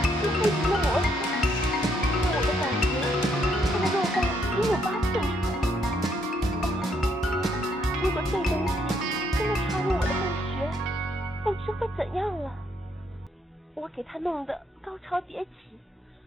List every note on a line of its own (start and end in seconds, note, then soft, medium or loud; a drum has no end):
0.03 0.20 D#2 loud
0.03 0.40 D#3 loud
0.03 0.25 F#3 medium
0.03 0.24 A#3 medium
0.03 0.23 D#4 loud
0.03 0.24 F4 loud
0.03 kick loud
0.03 ride loud
0.22 0.31 D#2 loud
0.22 0.42 F#3 medium
0.22 0.43 A#3 medium
0.22 0.44 D#4 medium
0.22 0.34 A#4 medium
0.22 ride medium
0.32 0.41 D#2 medium
0.32 0.54 F#4 medium
0.42 0.51 D#2 medium
0.42 0.82 D#3 loud
0.42 0.64 F#3 medium
0.42 0.63 A#3 loud
0.42 0.61 D#4 loud
0.42 snare loud
0.42 ride loud
0.52 0.69 D#3 medium
0.52 0.64 F4 medium
0.63 1.05 F#3 medium
0.63 1.03 A#3 medium
0.63 1.02 D#4 medium
0.63 0.74 F#4 medium
0.63 kick medium
0.63 snare soft
0.63 ride medium
0.73 0.89 D#2 medium
0.73 0.94 G#4 medium
0.83 kick loud
0.83 snare soft
0.83 ride loud
0.93 1.09 F#2 medium
0.93 1.04 F4 medium
1.03 1.24 F#3 medium
1.03 1.23 A#3 medium
1.03 1.23 C#4 medium
1.03 1.25 D#4 medium
1.03 kick medium
1.03 ride medium
1.23 1.42 D#3 medium
1.23 1.44 F#3 medium
1.23 1.43 A#3 medium
1.23 1.34 C#4 medium
1.23 1.43 D#4 medium
1.23 snare soft
1.23 ride medium
1.33 1.43 B3 medium
1.43 1.51 B1 loud
1.43 1.81 B2 loud
1.43 1.82 D#3 loud
1.43 1.64 F#3 loud
1.43 1.64 B3 loud
1.43 1.61 D#4 loud
1.43 1.63 F#4 loud
1.43 kick loud
1.43 crash loud
1.52 1.68 B1 medium
1.62 1.83 F#3 medium
1.62 1.84 B3 medium
1.62 1.84 D#4 medium
1.62 1.72 D#4 medium
1.62 kick medium
1.62 ride medium
1.73 1.93 C#4 medium
1.83 1.91 A#1 medium
1.83 2.23 B2 medium
1.83 2.23 D#3 loud
1.83 2.04 F#3 medium
1.83 2.03 B3 medium
1.83 2.01 D#4 loud
1.83 snare loud
1.83 ride loud
1.92 2.02 F4 medium
2.03 2.43 A#1 loud
2.03 2.45 F#3 medium
2.03 2.43 B3 medium
2.03 2.42 D#4 medium
2.03 2.13 D#4 medium
2.03 kick medium
2.03 ride medium
2.13 2.33 F#4 medium
2.23 kick loud
2.23 snare soft
2.23 ride loud
2.33 2.43 A#4 medium
2.43 2.63 F#3 medium
2.43 2.64 B3 medium
2.43 2.64 D#4 medium
2.43 2.63 F#4 medium
2.43 kick medium
2.43 snare soft
2.43 ride medium
2.52 2.60 F#2 medium
2.62 2.81 D#3 medium
2.62 2.83 F#3 medium
2.62 2.73 B3 medium
2.62 2.82 B3 medium
2.62 2.82 D#4 medium
2.62 ride medium
2.72 2.80 G#2 loud
2.72 2.83 D#4 medium
2.82 2.99 C#2 loud
2.82 3.22 C#3 medium
2.82 3.05 G#3 loud
2.82 3.04 B3 loud
2.82 3.02 F4 loud
2.82 3.02 F#4 loud
2.82 kick loud
2.82 ride loud
3.03 3.11 C#2 medium
3.03 3.23 G#3 medium
3.03 3.24 B3 medium
3.03 3.25 F4 medium
3.03 3.12 B4 medium
3.03 snare soft
3.03 ride medium
3.13 3.21 C#2 medium
3.13 3.33 F#4 medium
3.23 3.31 C#2 medium
3.23 3.63 C#3 medium
3.23 3.45 G#3 medium
3.23 3.43 B3 loud
3.23 3.42 F4 loud
3.23 snare loud
3.23 ride loud
3.33 3.49 C#3 medium
3.33 3.43 F4 medium
3.43 3.84 G#3 medium
3.43 3.83 B3 medium
3.43 3.82 F4 medium
3.43 3.53 F#4 medium
3.43 kick medium
3.43 ride medium
3.53 3.69 C#2 medium
3.53 3.73 G#4 medium
3.63 kick loud
3.63 snare medium
3.72 3.88 F#2 medium
3.72 3.83 F4 medium
3.83 4.03 G#3 medium
3.83 4.03 B3 medium
3.83 4.02 C#4 medium
3.83 4.04 F4 medium
3.83 snare medium
4.03 4.21 C#3 medium
4.03 4.22 G#3 medium
4.03 4.22 B3 medium
4.03 4.13 C#4 medium
4.03 4.23 F4 medium
4.03 snare loud
4.14 4.23 B3 medium
4.23 4.31 F#2 medium
4.23 5.63 F#2 medium
4.23 5.44 F#3 medium
4.23 4.43 A#3 medium
4.23 4.42 F4 medium
4.23 4.64 F4 medium
4.23 5.04 A#4 medium
4.23 kick loud
4.23 crash medium
4.43 4.51 F#2 medium
4.43 4.84 A#3 medium
4.43 4.52 G#4 medium
4.43 kick medium
4.43 closed hi-hat medium
4.52 4.60 A#2 medium
4.52 4.72 F#4 medium
4.62 4.78 C#2 medium
4.62 5.61 F4 medium
4.62 snare medium
4.62 closed hi-hat medium
4.73 4.83 A#3 medium
4.83 5.23 A#3 medium
4.83 4.93 F#4 medium
4.83 closed hi-hat soft
4.94 5.13 C#4 medium
5.03 5.51 F#2 medium
5.03 5.14 F#4 medium
5.03 kick loud
5.03 closed hi-hat medium
5.13 5.22 D#4 medium
5.13 5.63 G#4 soft
5.23 5.83 A#3 medium
5.23 5.43 F4 medium
5.23 kick medium
5.23 closed hi-hat medium
5.43 7.97 F#3 medium
5.43 5.53 F#4 medium
5.43 kick medium
5.43 snare soft
5.43 closed hi-hat soft
5.54 5.63 C#4 medium
5.63 6.42 F#2 medium
5.63 5.87 A#2 medium
5.63 5.83 F4 medium
5.63 kick loud
5.63 closed hi-hat medium
5.83 6.23 A#3 medium
5.83 5.93 C#4 medium
5.83 kick medium
5.83 snare soft
5.83 closed hi-hat soft
5.92 6.08 F2 medium
5.92 6.13 D#4 medium
6.02 7.01 F4 soft
6.02 snare medium
6.02 closed hi-hat medium
6.12 6.22 F4 medium
6.23 7.04 A#3 medium
6.23 6.33 D#4 medium
6.23 closed hi-hat soft
6.33 6.53 F4 medium
6.42 6.50 F#2 medium
6.42 6.62 G#2 medium
6.42 kick loud
6.42 snare soft
6.42 closed hi-hat medium
6.53 6.73 F2 medium
6.53 6.63 D#4 medium
6.63 6.81 A#2 medium
6.63 6.83 F4 medium
6.63 kick medium
6.63 snare soft
6.63 closed hi-hat medium
6.73 6.81 F#2 medium
6.82 7.02 B2 medium
6.82 6.91 F#3 medium
6.82 6.92 C#4 medium
6.82 snare soft
6.82 closed hi-hat medium
6.92 7.01 D#2 medium
6.92 7.02 F#4 medium
7.03 7.11 C#2 medium
7.03 8.25 C#3 medium
7.03 7.23 F#4 medium
7.03 kick loud
7.03 closed hi-hat medium
7.23 7.31 C#2 medium
7.23 7.64 B3 medium
7.23 7.33 G#4 medium
7.23 kick medium
7.23 closed hi-hat medium
7.33 7.41 F#2 medium
7.33 7.53 F#4 medium
7.43 7.60 G#1 medium
7.43 8.43 D#4 soft
7.43 snare loud
7.43 closed hi-hat medium
7.53 7.63 B3 medium
7.63 8.04 B3 medium
7.63 7.73 F#4 medium
7.63 closed hi-hat medium
7.72 7.93 C#4 medium
7.83 8.34 C#2 medium
7.83 7.94 F#4 medium
7.83 kick medium
7.83 closed hi-hat medium
7.94 8.04 D#4 medium
7.94 8.46 G#4 soft
8.04 8.44 B3 soft
8.04 8.25 F4 medium
8.04 kick medium
8.04 closed hi-hat medium
8.25 9.78 F#3 medium
8.25 8.36 F#4 medium
8.25 kick medium
8.25 snare soft
8.25 closed hi-hat medium
8.35 8.46 C#4 medium
8.45 8.72 F#2 medium
8.45 9.79 C#3 medium
8.45 8.66 F4 medium
8.45 kick loud
8.45 closed hi-hat medium
8.67 9.11 B3 medium
8.67 8.78 C#4 medium
8.67 kick medium
8.67 snare soft
8.67 closed hi-hat medium
8.78 8.95 B1 medium
8.78 8.99 D#4 medium
8.89 9.01 C#4 soft
8.89 snare loud
8.89 closed hi-hat medium
9.01 10.02 D#4 soft
9.01 9.11 F4 medium
9.11 9.57 B3 medium
9.11 9.22 D#4 medium
9.11 snare soft
9.11 closed hi-hat soft
9.22 9.44 F4 medium
9.33 9.42 C#2 medium
9.33 10.00 G#4 medium
9.33 kick medium
9.33 snare soft
9.33 closed hi-hat medium
9.44 9.67 B1 medium
9.44 9.55 D#4 medium
9.55 10.00 B3 medium
9.55 9.78 F4 medium
9.55 kick medium
9.55 closed hi-hat soft
9.67 9.76 C#2 medium
9.67 snare medium
9.77 9.87 C#3 medium
9.77 10.04 F#3 medium
9.77 9.90 C#4 medium
9.90 9.99 F2 medium
9.90 10.02 F#4 medium
9.90 kick medium
10.02 13.27 F#1 medium
10.02 13.27 F#2 medium
10.02 13.27 F#3 medium
10.02 kick medium
10.02 crash medium
10.06 13.27 A#3 medium
10.06 10.73 A#3 medium
10.06 10.79 F4 soft
10.10 13.27 C#4 medium
10.10 10.74 A#4 soft
10.14 13.27 F#4 medium
10.72 13.27 A#4 medium
10.72 cross-stick soft
10.80 13.27 C#5 medium
10.86 13.27 F#5 medium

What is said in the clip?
更不停的摩擦。在我的感觉，他的肉棒应有八寸长。哦，如果这东西真的插入我的洞穴，不知会怎样了。我给他弄得高潮迭起，